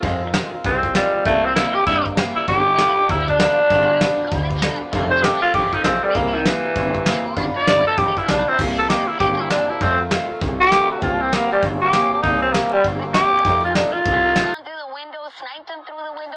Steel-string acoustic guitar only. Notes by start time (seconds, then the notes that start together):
0.03 F2 C3 D#3 G#3 C4 F4
0.22 D#3 G#3 C4 F4
0.33 F2 C3 D#3 G#3 C4 F4
0.52 D#3 G#3 C4 F4
0.64 D#3 G#3 C4 F4
0.84 D#3 G#3 C4 F4
0.94 F2 C3 D#3 G#3 C4 F4
1.13 D#3 G#3 C4 F4
1.25 C3 E3 A#3 C4 G4
1.44 A#3 C4 G4
1.56 C3 E3 A#3 C4 G4
1.75 C4 G4
1.86 E3 A#3 C4 G4
2.06 A#3 C4 G4
2.17 C3 E3 A#3 C4 G4
2.36 A#3 C4 G4
2.48 G2 D3 F3 B3 D4 G4
2.66 F3 B3 D4
2.78 G2 D3 F3 B3 D4 G4
2.97 F3 B3 D4 G4
3.09 F3 B3 D4 G4
3.27 F3 B3 D4 G4
3.38 G2 D3 F3 B3 D4 G4
3.58 F3 B3 D4 G4
3.70 G2 D3 F3 B3 D4 G4
3.89 F3 B3 D4 G4
4.00 G2 D3 F3 B3 D4 G4
4.19 F3 B3 D4 G4
4.31 F3 B3 D4 G4
4.50 F3 B3 D4 G4
4.63 G2 D3 F3 B3 D4 G4
4.82 F3 B3 D4 G4
4.93 F2 C3 D#3 A3 C4 F4
5.12 D#3 A3 C4 F4
5.24 F2 C3 D#3 A3 C4 F4
5.43 D#3 A3 C4 F4
5.54 D#3 A3 C4 F4
5.73 D#3 A3 C4 F4
5.84 F2 C3 D#3 A3 C4 F4
6.03 D#3 A3 C4 F4
6.14 C3 E3 A#3 C4 G4
6.34 A#3 C4 G4
6.46 C3 E3 A#3 C4 G4
6.64 A#3 C4 G4
6.75 E3 A#3 C4 G4
6.93 A#3 C4 G4
7.05 C3 E3 A#3 C4 G4
7.25 A#3 C4 G4
7.36 G3 B3 D4 F4
7.55 B3 D4 F4
7.68 G3 B3 D4 F4
7.86 B3 D4 F4
7.98 G3 B3 D4 F4
8.18 B3 D4 F4
8.29 G3 B3 D4 F4
8.48 B3 D4 F4
8.60 C3 E3 A#3 C4 G4
8.78 A#3 C4 G4
8.90 C3 E3 A#3 C4 G4
9.08 A#3 C4 G4
9.19 E3 A#3 C4 G4
9.39 A#3 C4 G4
9.51 C3 E3 A#3 C4 G4
9.70 A#3 C4 G4
9.81 F2 C3 D#3 A3 C4 F4
9.99 D#3 A3 C4 F4
10.10 F2 C3 D#3 A3 C4 F4
10.28 D#3 A3 C4 F4
10.40 D#3 A3 C4 F4
10.59 D#3 A3 C4 F4
10.70 F2 C3 D#3 A3 C4 F4
10.88 D#3 A3 C4 F4
11.00 C3 E3 A#3 C4 G4
11.19 A#3 C4 G4
11.31 C3 E3 A#3 C4 G4
11.50 A#3 C4 G4
11.61 E3 A#3 C4 G4
11.80 A#3 C4 G4
11.92 C3 E3 A#3 C4 G4
12.11 A#3 C4 G4
12.23 C3 E3 A#3 C4 G4
12.42 A#3 C4 G4
12.54 C3 E3 A#3 C4 G4
12.73 A#3 C4 G4
12.84 E3 A#3 C4 G4
13.03 A#3 C4 G4
13.15 C3 E3 A#3 C4 G4
13.33 A#3 C4 G4
13.45 F2 C3 D#3 A3 D#4 F4
13.62 D#3 A3 D#4 F4
13.74 F2 C3 D#3 A3 D#4 F4
13.92 D#3 A3 D#4 F4
14.04 D#3 A3 D#4 F4
14.22 D#3 A3 D#4 F4
14.35 F2 C3 D#3 A3 D#4 F4